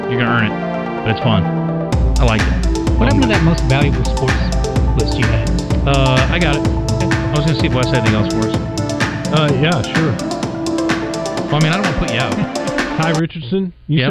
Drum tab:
HH |----------------|x-xxx-xxx-xxx-xx|x-xxx-xxx-xxx-xx|x-xxx-xxx-xxx-xx|
CP |----------------|----x-------x---|-x--x-------x---|----x-------x---|
CG |----------------|O----O----------|O----O--------O-|O----O----------|
BD |----------------|o---o---o---o---|o---o---o---o---|o---o---o---o---|

HH |x-xxx-xxx-xxx-xx|x-xxx-xxx-xxx-xx|x-xxx-xxx-xxx-xx|
CP |-x--x-------x---|----x-------x---|-x--x-------x---|
CG |O----O--------O-|O----O----------|O----O--------O-|
BD |o---o---o---o---|o---o---o---o---|o---o---o---o---|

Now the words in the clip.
You're gonna earn it, but it's fun. I liked it. What happened to that most valuable sports list you had? Uh, I got it. Okay. I was gonna see if Wes had anything else for us. Uh, yeah, sure. Well, I mean, I don't want to put you out. Ty Richardson, you Yeah.